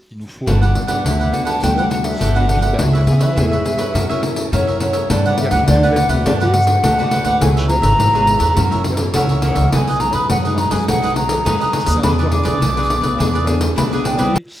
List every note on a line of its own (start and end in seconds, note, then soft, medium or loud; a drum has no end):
0.46 0.72 G1 medium
0.46 1.02 G3 soft
0.46 0.86 B3 soft
0.46 0.60 D4 soft
0.46 0.86 D4 soft
0.46 0.86 F#4 medium
0.46 0.60 G4 soft
0.46 0.61 B4 soft
0.46 0.60 F#5 soft
0.46 pandeiro medium
0.62 0.74 G4 soft
0.62 0.74 B4 medium
0.62 0.74 F#5 medium
0.62 pandeiro soft
0.75 1.00 G2 medium
0.75 muted cavaquinho stroke soft
0.75 pandeiro medium
0.87 1.28 B3 medium
0.87 1.28 D4 medium
0.87 1.29 F#4 medium
0.87 1.03 G4 medium
0.87 1.03 B4 medium
0.87 1.02 F#5 medium
0.87 pandeiro medium
1.04 1.29 D2 medium
1.04 1.60 D3 medium
1.04 1.18 D4 soft
1.04 1.18 G4 soft
1.04 1.19 B4 soft
1.04 1.35 E5 medium
1.04 1.18 F#5 medium
1.04 pandeiro medium
1.19 1.46 G4 soft
1.19 1.45 B4 medium
1.19 1.44 F#5 medium
1.19 pandeiro soft
1.33 1.58 B3 medium
1.33 1.58 D4 medium
1.33 1.58 F#4 medium
1.33 1.45 F#5 medium
1.33 pandeiro soft
1.45 1.61 G4 soft
1.45 1.61 B4 medium
1.45 1.60 F#5 medium
1.45 1.65 A5 medium
1.45 pandeiro medium
1.62 2.12 D2 medium
1.62 2.18 G3 soft
1.62 1.80 B3 medium
1.62 1.76 D4 soft
1.62 1.80 D4 medium
1.62 1.80 F#4 medium
1.62 1.76 G4 soft
1.62 1.76 B4 soft
1.62 1.76 F#5 medium
1.62 1.90 G5 medium
1.62 pandeiro medium
1.78 1.89 G4 soft
1.78 1.89 B4 medium
1.78 1.90 F#5 medium
1.78 pandeiro soft
1.90 2.30 B3 medium
1.90 2.30 D4 medium
1.90 2.30 F#4 medium
1.90 2.07 F#5 medium
1.90 muted cavaquinho stroke soft
1.90 pandeiro medium
2.04 2.49 E5 medium
2.04 pandeiro medium
2.19 2.70 G1 medium
2.19 2.76 D3 soft
2.19 2.33 D4 medium
2.19 2.34 G4 medium
2.19 2.34 B4 medium
2.19 2.34 F#5 medium
2.19 pandeiro medium
2.35 2.74 B3 medium
2.35 2.74 D4 medium
2.35 2.75 F#4 medium
2.35 2.47 G4 soft
2.35 2.48 B4 medium
2.35 2.48 F#5 medium
2.35 pandeiro soft
2.47 2.62 D4 soft
2.47 2.62 G4 soft
2.47 2.61 B4 medium
2.47 2.60 F#5 medium
2.47 2.63 F#5 medium
2.47 pandeiro medium
2.61 2.77 G4 medium
2.61 2.77 B4 soft
2.61 4.48 E5 medium
2.61 2.76 F#5 medium
2.61 pandeiro medium
2.78 3.03 C#2 loud
2.78 3.33 C#3 medium
2.78 3.03 B3 soft
2.78 2.92 E4 soft
2.78 3.03 E4 soft
2.78 3.03 G#4 medium
2.78 2.92 B4 soft
2.78 2.92 C#5 soft
2.78 2.92 E5 medium
2.78 pandeiro medium
2.93 3.05 B4 soft
2.93 3.06 C#5 medium
2.93 3.06 E5 medium
2.93 pandeiro soft
3.06 3.31 C#3 medium
3.06 3.31 B3 medium
3.06 3.31 E4 medium
3.06 3.32 G#4 medium
3.06 muted cavaquinho stroke soft
3.06 pandeiro soft
3.19 3.35 B4 medium
3.19 3.34 C#5 medium
3.19 3.34 E5 medium
3.19 pandeiro medium
3.36 3.61 E2 medium
3.36 3.91 G#2 medium
3.36 3.61 B3 medium
3.36 3.49 E4 soft
3.36 3.61 E4 medium
3.36 3.61 G#4 medium
3.36 3.50 B4 soft
3.36 3.50 C#5 soft
3.36 3.50 E5 soft
3.36 pandeiro medium
3.52 3.78 B4 soft
3.52 3.77 C#5 medium
3.52 3.76 E5 medium
3.52 pandeiro soft
3.65 3.84 B3 medium
3.65 3.84 E4 medium
3.65 3.84 G#4 medium
3.65 pandeiro medium
3.78 3.93 B4 medium
3.78 3.92 C#5 medium
3.78 3.92 E5 medium
3.78 pandeiro medium
3.94 4.43 F#2 medium
3.94 4.49 F#3 medium
3.94 4.03 C#4 medium
3.94 4.03 E4 medium
3.94 4.07 F#4 soft
3.94 4.08 A#4 soft
3.94 4.03 A#4 medium
3.94 4.08 C#5 soft
3.94 4.08 E5 soft
3.94 pandeiro medium
4.09 4.48 C#4 medium
4.09 4.48 E4 medium
4.09 4.48 A#4 medium
4.09 4.21 A#4 medium
4.09 4.22 C#5 medium
4.09 4.22 E5 medium
4.09 pandeiro soft
4.22 muted cavaquinho stroke soft
4.22 pandeiro medium
4.36 pandeiro medium
4.52 5.01 F#2 medium
4.52 5.07 C#3 soft
4.52 4.89 C#4 medium
4.52 4.90 E4 soft
4.52 4.65 F#4 medium
4.52 4.66 A#4 medium
4.52 4.90 A#4 soft
4.52 4.66 C#5 medium
4.52 4.80 C#5 medium
4.52 4.66 E5 medium
4.52 pandeiro medium
4.67 4.80 A#4 soft
4.67 4.80 C#5 medium
4.67 4.80 E5 medium
4.67 pandeiro soft
4.80 4.94 F#4 soft
4.80 4.94 A#4 soft
4.80 5.08 C#5 medium
4.80 4.93 C#5 soft
4.80 4.92 E5 medium
4.80 pandeiro medium
4.93 5.09 A#4 soft
4.93 5.08 C#5 medium
4.93 5.08 E5 medium
4.93 pandeiro medium
5.10 5.47 G2 medium
5.10 5.65 G3 soft
5.10 5.23 D4 soft
5.10 5.37 D4 medium
5.10 5.37 F#4 soft
5.10 5.24 G4 medium
5.10 5.37 B4 medium
5.10 5.24 B4 medium
5.10 5.37 D5 medium
5.10 5.24 F#5 medium
5.10 pandeiro medium
5.25 5.38 G4 soft
5.25 5.38 B4 medium
5.25 5.38 F#5 medium
5.25 pandeiro soft
5.38 5.53 E5 medium
5.38 muted cavaquinho stroke soft
5.38 pandeiro medium
5.51 5.64 D2 medium
5.51 5.77 D4 medium
5.51 5.77 F#4 medium
5.51 5.67 G4 medium
5.51 5.77 B4 medium
5.51 5.66 B4 medium
5.51 5.67 F#5 medium
5.51 5.66 F#5 medium
5.51 pandeiro medium
5.68 6.05 D2 medium
5.68 6.23 D3 medium
5.68 5.81 D4 soft
5.68 5.82 G4 soft
5.68 5.82 B4 medium
5.68 5.95 D5 medium
5.68 5.82 F#5 medium
5.68 pandeiro medium
5.83 6.22 D4 medium
5.83 6.22 F#4 medium
5.83 6.10 G4 medium
5.83 6.09 B4 medium
5.83 6.22 B4 medium
5.83 6.08 F#5 medium
5.83 pandeiro soft
5.96 6.11 F#5 medium
5.96 pandeiro medium
6.09 6.22 D2 medium
6.09 6.24 G4 soft
6.09 6.24 B4 medium
6.09 6.25 E5 medium
6.09 6.23 F#5 medium
6.09 pandeiro medium
6.26 6.75 G2 loud
6.26 6.81 G3 medium
6.26 6.39 D4 soft
6.26 6.65 D4 medium
6.26 6.65 F#4 medium
6.26 6.39 G4 medium
6.26 6.40 B4 soft
6.26 6.65 B4 medium
6.26 6.33 D5 medium
6.26 6.39 F#5 soft
6.26 pandeiro medium
6.40 6.52 G4 medium
6.40 6.53 B4 medium
6.40 6.53 F#5 medium
6.40 pandeiro soft
6.53 7.37 F#5 medium
6.53 muted cavaquinho stroke soft
6.53 pandeiro medium
6.67 6.92 D4 medium
6.67 6.92 F#4 medium
6.67 6.93 B4 medium
6.67 pandeiro medium
6.83 7.20 D2 medium
6.83 7.38 D3 medium
6.83 6.96 D4 medium
6.83 6.97 G4 medium
6.83 6.97 B4 medium
6.83 6.97 F#5 medium
6.83 pandeiro medium
6.99 7.37 D4 medium
6.99 7.37 F#4 medium
6.99 7.11 G4 medium
6.99 7.37 B4 medium
6.99 7.11 B4 medium
6.99 7.12 F#5 medium
6.99 pandeiro soft
7.11 7.25 D4 soft
7.11 7.26 G4 soft
7.11 7.25 B4 soft
7.11 7.24 F#5 medium
7.11 pandeiro medium
7.24 7.38 D2 medium
7.24 7.40 G4 medium
7.24 7.40 B4 medium
7.24 7.39 F#5 medium
7.24 pandeiro medium
7.41 7.78 C#2 medium
7.41 7.96 C#3 soft
7.41 7.58 B3 soft
7.41 7.54 E4 soft
7.41 7.58 E4 soft
7.41 7.58 G#4 medium
7.41 7.55 B4 medium
7.41 7.55 C#5 medium
7.41 7.55 E5 soft
7.41 7.48 G#5 loud
7.41 pandeiro medium
7.56 7.68 B4 soft
7.56 7.68 C#5 medium
7.56 7.69 E5 medium
7.56 pandeiro soft
7.69 8.08 B3 medium
7.69 8.09 E4 medium
7.69 8.09 G#4 medium
7.69 8.83 A#5 loud
7.69 muted cavaquinho stroke soft
7.69 pandeiro medium
7.82 7.96 G#1 medium
7.82 7.98 B4 medium
7.82 7.97 C#5 medium
7.82 7.97 E5 medium
7.82 pandeiro medium
7.98 8.36 G#1 medium
7.98 8.54 G#2 medium
7.98 8.12 E4 soft
7.98 8.12 B4 soft
7.98 8.13 C#5 soft
7.98 8.12 E5 soft
7.98 pandeiro medium
8.13 8.53 B3 medium
8.13 8.53 E4 soft
8.13 8.53 G#4 medium
8.13 8.40 B4 soft
8.13 8.39 C#5 soft
8.13 8.38 E5 medium
8.13 pandeiro soft
8.27 pandeiro medium
8.39 8.53 E2 medium
8.39 8.55 B4 medium
8.39 8.55 C#5 medium
8.39 8.54 E5 medium
8.39 pandeiro medium
8.56 9.06 F#2 loud
8.56 9.12 F#2 medium
8.56 8.96 E3 medium
8.56 8.96 A#3 medium
8.56 8.96 C#4 medium
8.56 8.70 F#4 soft
8.56 8.70 A#4 soft
8.56 8.70 C#5 medium
8.56 8.70 E5 medium
8.56 pandeiro medium
8.71 8.83 A#4 medium
8.71 8.83 C#5 medium
8.71 8.84 E5 medium
8.71 pandeiro soft
8.84 muted cavaquinho stroke soft
8.84 pandeiro medium
8.97 9.38 E3 medium
8.97 9.38 A#3 medium
8.97 9.38 C#4 medium
8.97 pandeiro medium
9.14 9.52 C#2 medium
9.14 9.70 C#3 medium
9.14 9.28 F#4 medium
9.14 9.28 A#4 medium
9.14 9.29 C#5 medium
9.14 9.28 E5 medium
9.14 9.22 F#5 medium
9.14 pandeiro medium
9.29 9.41 A#4 soft
9.29 9.42 C#5 medium
9.29 9.42 E5 medium
9.29 pandeiro soft
9.42 9.60 E3 medium
9.42 9.61 A#3 medium
9.42 9.61 C#4 medium
9.42 9.56 F#4 medium
9.42 9.56 A#4 soft
9.42 9.55 C#5 medium
9.42 9.54 E5 medium
9.42 9.70 F#5 medium
9.42 pandeiro medium
9.55 9.69 C#2 medium
9.55 9.71 A#4 soft
9.55 9.70 C#5 medium
9.55 9.70 E5 medium
9.55 pandeiro medium
9.72 10.09 B1 loud
9.72 10.27 B2 soft
9.72 9.90 F#3 medium
9.72 9.90 G#3 medium
9.72 9.86 D#4 soft
9.72 9.90 D#4 medium
9.72 9.86 G#4 medium
9.72 9.86 B4 medium
9.72 9.86 D#5 medium
9.72 10.02 G#5 medium
9.72 pandeiro medium
9.87 9.99 G#4 medium
9.87 9.99 B4 medium
9.87 10.00 D#5 medium
9.87 pandeiro soft
10.00 10.40 F#3 medium
10.00 10.40 G#3 medium
10.00 10.40 D#4 medium
10.00 10.15 A#5 loud
10.00 muted cavaquinho stroke soft
10.00 pandeiro medium
10.13 10.27 F#2 medium
10.13 10.29 G#4 medium
10.13 10.28 B4 medium
10.13 10.28 D#5 medium
10.13 10.29 B5 medium
10.13 pandeiro medium
10.30 10.67 F#2 medium
10.30 10.85 F#2 medium
10.30 10.43 D#4 soft
10.30 10.44 G#4 medium
10.30 10.44 B4 medium
10.30 10.43 D#5 soft
10.30 10.37 F#5 medium
10.30 pandeiro medium
10.45 10.70 F#3 medium
10.45 10.70 G#3 medium
10.45 10.70 D#4 medium
10.45 10.71 G#4 soft
10.45 10.70 B4 medium
10.45 10.69 D#5 medium
10.45 pandeiro soft
10.58 10.74 A#5 medium
10.58 pandeiro medium
10.70 10.85 F#2 medium
10.70 10.97 F#3 medium
10.70 10.97 G#3 medium
10.70 10.97 D#4 medium
10.70 10.86 G#4 medium
10.70 10.86 B4 medium
10.70 10.85 D#5 medium
10.70 10.87 G#5 medium
10.70 pandeiro medium
10.87 11.37 B1 loud
10.87 11.43 B2 soft
10.87 11.01 D#4 soft
10.87 11.01 G#4 soft
10.87 11.02 B4 soft
10.87 11.01 D#5 medium
10.87 11.16 F#5 medium
10.87 pandeiro medium
11.02 11.41 F#3 medium
11.02 11.42 G#3 medium
11.02 11.42 D#4 medium
11.02 11.15 G#4 medium
11.02 11.15 B4 medium
11.02 11.15 D#5 medium
11.02 pandeiro soft
11.15 11.99 A#5 medium
11.15 muted cavaquinho stroke soft
11.15 pandeiro medium
11.29 pandeiro medium
11.45 12.01 F#2 soft
11.45 11.83 F#2 medium
11.45 11.63 F#3 soft
11.45 11.63 G#3 medium
11.45 11.59 D#4 medium
11.45 11.63 D#4 medium
11.45 11.59 G#4 medium
11.45 11.59 B4 medium
11.45 11.59 D#5 medium
11.45 pandeiro medium
11.60 11.72 G#4 medium
11.60 11.73 B4 medium
11.60 11.73 D#5 medium
11.60 pandeiro soft
11.73 11.91 F#3 medium
11.73 11.91 G#3 medium
11.73 11.87 D#4 soft
11.73 11.91 D#4 medium
11.73 11.87 G#4 soft
11.73 11.86 B4 medium
11.73 11.85 D#5 medium
11.73 pandeiro medium
11.86 12.00 D#2 medium
11.86 12.02 G#4 soft
11.86 12.01 B4 medium
11.86 12.01 D#5 medium
11.86 pandeiro medium
12.03 12.41 E2 medium
12.03 12.58 E3 medium
12.03 12.21 B3 medium
12.03 12.21 D4 medium
12.03 12.17 E4 soft
12.03 12.17 G#4 medium
12.03 12.21 G#4 medium
12.03 12.17 B4 medium
12.03 12.17 D5 medium
12.03 12.10 B5 medium
12.03 pandeiro medium
12.18 12.30 G#4 medium
12.18 12.30 B4 medium
12.18 12.31 D5 medium
12.18 pandeiro soft
12.31 12.59 B3 medium
12.31 12.59 D4 medium
12.31 12.59 G#4 medium
12.31 13.46 D6 loud
12.31 muted cavaquinho stroke soft
12.31 pandeiro medium
12.43 12.58 B1 medium
12.43 12.60 G#4 medium
12.43 12.59 B4 medium
12.43 12.58 D5 medium
12.43 pandeiro medium
12.60 12.98 B1 medium
12.60 13.16 B2 medium
12.60 12.74 E4 soft
12.60 12.75 G#4 medium
12.60 12.75 B4 medium
12.60 12.75 D5 soft
12.60 pandeiro medium
12.76 13.15 B3 medium
12.76 13.15 D4 medium
12.76 13.02 G#4 medium
12.76 13.15 G#4 medium
12.76 13.01 B4 medium
12.76 13.00 D5 medium
12.76 pandeiro soft
12.90 pandeiro medium
13.01 13.16 B1 medium
13.01 13.17 G#4 medium
13.01 13.17 B4 medium
13.01 13.16 D5 medium
13.01 pandeiro medium
13.18 13.68 E2 loud
13.18 13.74 E3 medium
13.18 13.36 B3 medium
13.18 13.37 D4 medium
13.18 13.32 E4 soft
13.18 13.32 G#4 soft
13.18 13.37 G#4 medium
13.18 13.33 B4 soft
13.18 13.32 D5 soft
13.18 pandeiro medium
13.33 13.45 G#4 medium
13.33 13.45 B4 medium
13.33 13.46 D5 medium
13.33 pandeiro soft
13.46 13.86 B3 medium
13.46 13.86 D4 medium
13.46 13.87 G#4 medium
13.46 muted cavaquinho stroke soft
13.46 pandeiro medium
13.61 pandeiro medium
13.76 14.14 B1 medium
13.76 14.32 B2 medium
13.76 13.90 E4 medium
13.76 13.90 G#4 medium
13.76 13.90 B4 medium
13.76 13.90 D5 medium
13.76 13.84 B5 medium
13.76 pandeiro medium
13.91 14.16 B3 medium
13.91 14.16 D4 medium
13.91 14.17 G#4 medium
13.91 14.04 G#4 medium
13.91 14.04 B4 medium
13.91 14.05 D5 medium
13.91 pandeiro soft
14.04 14.18 E4 soft
14.04 14.18 G#4 soft
14.04 14.17 B4 soft
14.04 14.16 D5 medium
14.04 14.38 G5 medium
14.04 pandeiro medium
14.17 14.31 B1 medium
14.17 14.38 G3 medium
14.17 14.38 C4 medium
14.17 14.38 E4 medium
14.17 14.33 G#4 medium
14.17 14.32 B4 medium
14.17 14.32 D5 medium
14.17 pandeiro medium
14.34 14.38 A1 medium
14.34 14.38 A2 medium
14.34 14.38 A4 medium
14.34 14.38 C5 medium